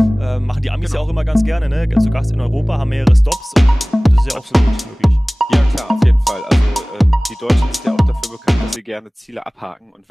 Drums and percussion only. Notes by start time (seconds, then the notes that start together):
1.35 low conga
1.97 low conga
3.07 kick
3.32 closed hi-hat, low woodblock
3.56 kick, snare
3.69 low woodblock
3.81 closed hi-hat
3.93 low conga
4.05 kick
4.18 low woodblock
4.30 closed hi-hat
4.55 kick, snare, low woodblock
4.67 low conga
4.79 closed hi-hat
5.04 kick, low woodblock
5.28 closed hi-hat
5.41 low woodblock
5.53 kick, snare
5.78 closed hi-hat
5.90 low conga, low woodblock
6.02 kick
6.27 closed hi-hat, low woodblock
6.51 kick, snare
6.76 closed hi-hat, low woodblock
7.01 kick
7.13 low woodblock
7.25 closed hi-hat
7.50 kick, snare
7.62 low woodblock
7.74 closed hi-hat
7.87 low conga
7.99 kick, low woodblock
8.24 closed hi-hat
8.48 kick, snare, low woodblock
8.60 low conga
8.73 closed hi-hat